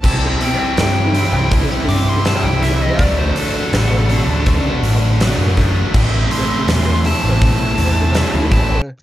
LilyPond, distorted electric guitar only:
\new Staff \with { instrumentName = "Distorted electric guitar" } { \time 4/4 \key a \dorian \tempo 4 = 81 <c g c' e'>4. <c g c' e'>4. <c g c' e'>4 | <d fis a d'>4. <d fis a d'>4. <d fis a d'>4 | <a, e a c' e'>4. <a, e a c' e'>4. <a, e a c' e'>8 <a, e a c' e'>8 | }